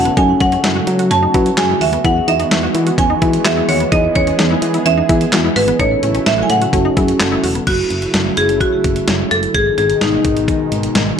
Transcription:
Already playing: analog synth pad C#3 F#3 A3 E4, fm electric piano C#4 E4 A4, marimba F#5
0.05 synth arpeggio sound B3, closed hi-hat
0.17 fm bass F#2, fm electric piano C#4 F#4 A4, synth arpeggio sound D#4, analog synth pad F#4, marimba G#5, kick, closed hi-hat
0.40 fm bass F#2, synth arpeggio sound C#4, marimba F#5, kick, closed hi-hat
0.52 synth arpeggio sound C#4, closed hi-hat
0.64 fm bass F#2, synth arpeggio sound E4, snare, closed hi-hat
0.76 synth arpeggio sound F#4
0.87 fm bass F#3, closed hi-hat
0.99 synth arpeggio sound F#4, closed hi-hat
1.11 fm bass F#2, synth arpeggio sound C#4, marimba A5, closed hi-hat
1.23 synth arpeggio sound D#4
1.34 fm bass F#3, fm electric piano C#4 F#4 B4, synth arpeggio sound E4, kick, closed hi-hat
1.46 closed hi-hat
1.58 fm bass F#2, fm electric piano C#4 F#4 G#4, synth arpeggio sound F#4, marimba G#5, snare, clap, closed hi-hat
1.69 synth arpeggio sound E4
1.81 fm bass D#2, synth arpeggio sound F#4, marimba E5, open hi-hat
1.93 synth arpeggio sound B3, closed hi-hat
2.04 fm bass E2, analog synth pad E3 G#3 B3, fm electric piano B3 E4 G#4, synth arpeggio sound E4, marimba F#5, kick, closed hi-hat
2.28 fm bass E2, synth arpeggio sound D#4, marimba E5, closed hi-hat
2.40 synth arpeggio sound D#4, closed hi-hat
2.51 fm bass E2, synth arpeggio sound E4, snare, closed hi-hat
2.63 synth arpeggio sound F#4
2.75 fm bass E3, closed hi-hat
2.87 synth arpeggio sound F#4, closed hi-hat
2.98 fm bass E2, synth arpeggio sound C#4, marimba G#5, kick, closed hi-hat
3.10 synth arpeggio sound D#4
3.22 fm bass E3, fm electric piano B3 E4 G#4, synth arpeggio sound E4, kick, closed hi-hat
3.33 closed hi-hat
3.45 fm bass E2, fm electric piano B3 E4 G#4, synth arpeggio sound F#4, marimba E5, snare, clap, closed hi-hat
3.57 synth arpeggio sound E4
3.69 fm bass D#2, synth arpeggio sound F#4, marimba C#5, open hi-hat
3.80 synth arpeggio sound B3, closed hi-hat
3.92 fm bass E2, fm electric piano B3 E4 G#4, synth arpeggio sound D#4, analog synth pad G#4, marimba D#5, kick, closed hi-hat
4.15 fm bass E2, synth arpeggio sound C#4, marimba C#5, kick, closed hi-hat
4.27 synth arpeggio sound C#4, closed hi-hat
4.39 fm bass E2, synth arpeggio sound D#4, snare, closed hi-hat
4.51 synth arpeggio sound E4
4.62 fm bass E3, closed hi-hat
4.74 synth arpeggio sound E4, closed hi-hat
4.86 fm bass E2, synth arpeggio sound C#4, marimba E5, closed hi-hat
4.97 synth arpeggio sound D#4
5.09 fm bass E3, fm electric piano B3 E4 G#4, synth arpeggio sound E4, kick, closed hi-hat
5.21 closed hi-hat
5.33 fm bass E2, fm electric piano B3 E4 G#4, synth arpeggio sound F#4, snare, clap, closed hi-hat
5.44 synth arpeggio sound E4
5.56 fm bass G#1, synth arpeggio sound F#4, marimba B4, open hi-hat
5.68 synth arpeggio sound B3, closed hi-hat
5.79 fm bass A1, analog synth pad C#3 F#3 A3 E4, fm electric piano C#4 E4 A4, synth arpeggio sound D#4, marimba C#5, kick, closed hi-hat
6.03 fm bass A1, synth arpeggio sound C#4, closed hi-hat
6.15 synth arpeggio sound C#4, closed hi-hat
6.26 fm bass A1, synth arpeggio sound E4, marimba E5, snare, closed hi-hat
6.38 synth arpeggio sound F#4
6.43 marimba G#5
6.50 fm bass A2, marimba F#5, closed hi-hat
6.62 synth arpeggio sound F#4, closed hi-hat
6.73 fm bass F#1, analog synth pad A3 F#4, fm electric piano C#4 F#4 A4, synth arpeggio sound C#4, kick, closed hi-hat
6.85 synth arpeggio sound D#4
6.97 fm bass F#2, fm electric piano C#4 F#4 G#4, synth arpeggio sound E4, kick, closed hi-hat
7.08 closed hi-hat
7.20 fm bass F#1, fm electric piano C#4 F#4 A4, synth arpeggio sound F#4, snare, clap, closed hi-hat
7.32 synth arpeggio sound E4
7.44 fm bass E1, synth arpeggio sound F#4, open hi-hat
7.55 synth arpeggio sound B3, closed hi-hat
7.67 fm bass F#1, analog synth pad C#3 F#3 A3 E4, marimba F#4, kick, closed hi-hat, crash
7.90 fm bass F#1, closed hi-hat
8.02 closed hi-hat
8.14 fm bass F#1, snare, closed hi-hat
8.37 fm bass F#1, marimba G#4, closed hi-hat
8.49 closed hi-hat
8.60 marimba F#4, kick, closed hi-hat
8.84 fm bass F#1, kick, closed hi-hat
8.96 closed hi-hat
9.08 fm bass F#1, snare, closed hi-hat
9.31 fm bass F#1, marimba A4, closed hi-hat
9.43 closed hi-hat
9.54 fm bass G#1, analog synth pad B2 D#3 G#3 D#4, marimba G#4, kick, closed hi-hat
9.78 fm bass G#1, marimba G#4, closed hi-hat
9.90 closed hi-hat
10.01 fm bass G#1, marimba D#4, snare, closed hi-hat
10.25 fm bass G#1, kick, closed hi-hat
10.37 closed hi-hat
10.48 kick, closed hi-hat
10.72 fm bass G#1, closed hi-hat
10.83 closed hi-hat
10.95 fm bass G#1, snare, closed hi-hat

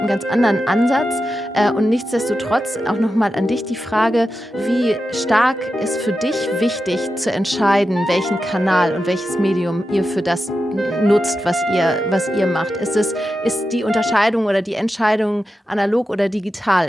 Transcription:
0.08 clarinet C5
0.24 clarinet C5
0.36 upright piano C4 F4 G#4, clarinet C5
0.67 clarinet F5
0.96 upright piano C4 F4 G#4
1.56 upright piano C4 F4 G4
2.16 upright piano C4 F4 G#4, clarinet C5
2.45 clarinet D#5
2.60 clarinet C5
2.75 upright piano C4 F4 G#4, clarinet A#4
2.90 clarinet A#4
3.34 upright piano A#3 D#4 G4
3.94 upright piano A#3 D#4 F4
4.53 upright piano C4 F4 G#4, clarinet C5
4.82 clarinet D#5
4.99 clarinet C5
5.13 upright piano C4 F4 A#4, clarinet A#4
5.27 clarinet C5
5.57 clarinet C5
5.72 upright piano A#3 D#4 G4, clarinet D#5
5.88 clarinet C5
6.03 clarinet C5
6.18 clarinet D#5
6.32 upright piano A#3 D#4 G4, clarinet C5
6.47 clarinet C5
6.62 clarinet D#5
6.76 clarinet C5
6.91 upright piano C4 F4 G#4, clarinet C5
7.51 upright piano C4 F4 G#4
7.96 clarinet A#5
8.09 upright piano A#3 D#4 G4, clarinet C6
8.24 clarinet F5
8.40 clarinet D#5
8.54 clarinet C5
8.69 upright piano A#3 D#4 A#4, clarinet D#5
8.83 clarinet A#4
8.98 clarinet F4
9.28 upright piano C4 F4 G#4
9.88 upright piano C4 F4 G#4
10.47 upright piano C4 F4 G#4
10.77 clarinet C5
10.92 clarinet D#5
11.06 upright piano C4 F4 G#4, clarinet F5
11.52 clarinet F5
11.67 upright piano C4 F4 G#4
11.83 clarinet A#4
12.12 clarinet C5
12.26 upright piano C4 F4 G4
12.41 clarinet C5
12.70 clarinet A#4
12.85 upright piano A#3 D#4 G4, clarinet A#4
13.15 clarinet D#5
13.45 upright piano A#3 D#4 G4
13.90 clarinet F5
14.04 upright piano C4 F4 G#4

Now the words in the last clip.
einen ganz anderen Ansatz und nichtsdestotrotz auch nochmal an dich die Frage, Frage, wie stark ist für dich wichtig zu entscheiden, welchen Kanal und welches Medium ihr für das nutzt, was ihr, was ihr macht? Ist es, ist die Unterscheidung oder die Entscheidung analog oder digital?